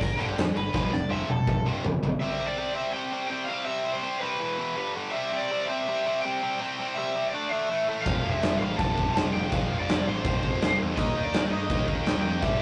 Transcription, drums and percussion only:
0.01 kick, crash
0.20 crash
0.38 snare, crash
0.56 crash
0.74 kick, snare
0.93 snare
1.29 high tom
1.47 kick, mid tom
1.85 floor tom
2.03 floor tom
8.06 kick, crash
8.42 snare, crash
8.79 kick, crash
8.98 kick
9.16 snare, crash
9.52 kick, crash
9.89 snare, crash
10.25 kick, crash
10.43 kick
10.62 snare, crash
10.97 kick, crash
11.34 snare, crash
11.70 kick, crash
11.88 kick
12.06 snare, crash
12.42 kick, crash

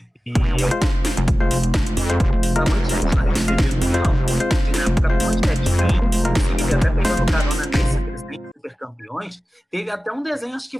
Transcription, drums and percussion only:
0.35 kick, closed hi-hat
0.59 open hi-hat
0.71 closed hi-hat
0.82 kick, snare, closed hi-hat
1.05 snare, open hi-hat
1.17 closed hi-hat
1.28 kick, closed hi-hat
1.51 open hi-hat
1.63 closed hi-hat
1.74 kick, snare, closed hi-hat
1.87 closed hi-hat
1.97 open hi-hat
2.10 closed hi-hat
2.20 kick, closed hi-hat
2.43 open hi-hat
2.56 closed hi-hat
2.66 kick, snare, closed hi-hat
2.89 open hi-hat
3.02 closed hi-hat
3.12 kick, closed hi-hat
3.35 snare, open hi-hat
3.48 closed hi-hat
3.58 kick, snare, closed hi-hat
3.71 closed hi-hat
3.82 open hi-hat
3.94 closed hi-hat
4.05 kick, closed hi-hat
4.28 open hi-hat
4.40 closed hi-hat
4.51 kick, snare, closed hi-hat
4.74 snare, open hi-hat
4.87 closed hi-hat
4.97 kick, closed hi-hat
5.20 open hi-hat
5.33 closed hi-hat
5.43 kick, snare, closed hi-hat
5.56 closed hi-hat
5.66 open hi-hat
5.79 closed hi-hat
5.89 kick, closed hi-hat
6.12 open hi-hat
6.25 closed hi-hat
6.35 kick, snare, closed hi-hat
6.59 open hi-hat
6.71 closed hi-hat
6.82 kick, closed hi-hat
7.05 snare, open hi-hat
7.17 closed hi-hat
7.28 kick, snare, closed hi-hat
7.40 closed hi-hat
7.51 open hi-hat
7.63 closed hi-hat
7.74 kick, snare, clap

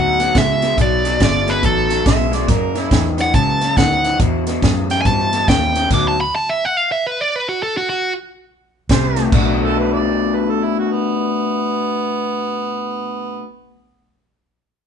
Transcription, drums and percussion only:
0.20 snare, closed hi-hat
0.35 kick, snare, closed hi-hat
0.62 snare, closed hi-hat
0.78 kick, closed hi-hat
1.05 snare, closed hi-hat
1.20 kick, snare, closed hi-hat
1.48 snare, closed hi-hat
1.63 kick, closed hi-hat
1.90 snare, closed hi-hat
2.06 kick, snare, closed hi-hat
2.33 snare, closed hi-hat
2.48 kick, snare, closed hi-hat
2.75 snare, closed hi-hat
2.91 kick, snare, closed hi-hat
3.18 snare, closed hi-hat
3.34 kick, closed hi-hat
3.61 snare, closed hi-hat
3.77 kick, snare, closed hi-hat
4.04 snare, closed hi-hat
4.20 kick, closed hi-hat
4.47 snare, closed hi-hat
4.62 kick, snare, closed hi-hat
4.90 snare, closed hi-hat
5.05 kick, closed hi-hat
5.33 snare, closed hi-hat
5.48 kick, snare, closed hi-hat
5.75 snare, closed hi-hat
5.91 kick, snare, closed hi-hat, crash
8.89 kick, snare, closed hi-hat
9.16 snare, closed hi-hat
9.32 kick, crash

